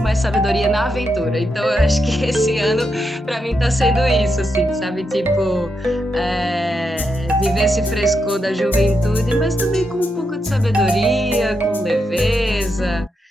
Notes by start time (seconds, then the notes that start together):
0.05 C2 C3
0.34 G3 G5
0.48 F5
0.64 C4 D#5
0.94 G4
1.06 D#5
1.22 A#2
1.51 C3
1.63 C5
1.77 D2 D3 D5
2.09 F3
2.35 A4
2.39 C4
2.63 D4 A4
2.80 F4
2.95 F4
3.24 C4
3.51 C2 C3
3.80 G3 G5
3.95 F5
4.10 C4 D#5
4.39 G4
4.55 D#5
4.68 D#4
4.99 C4
5.11 C5
5.25 G1 G2 D5
5.55 G3
5.84 B3 B4
6.13 D4 B4
6.42 D4
6.71 B3
6.98 C2 C3, shaker
7.14 shaker
7.28 G3 G5, shaker
7.43 F5, shaker
7.57 C4 D#5, shaker
7.85 G4, shaker
8.03 D#5
8.16 D#4
8.29 shaker
8.46 C4
8.59 C5
8.72 A#1 A#2 D5, shaker
8.87 shaker
9.02 F3, shaker
9.16 shaker
9.31 D4 A#4, shaker
9.58 D4 A#4, shaker
9.74 F4
9.90 F4
10.02 shaker
10.17 D4
10.45 G#1 G#2, shaker
10.60 shaker
10.75 G#3 G5, shaker
10.88 F5, shaker
11.03 C4 D#5, shaker
11.32 G#4 D5, shaker
11.61 D#4 D#5
11.74 shaker
11.90 C4 C5
12.17 G1 G2 B4, shaker
12.33 shaker
12.47 G3, shaker
12.61 shaker
12.78 B3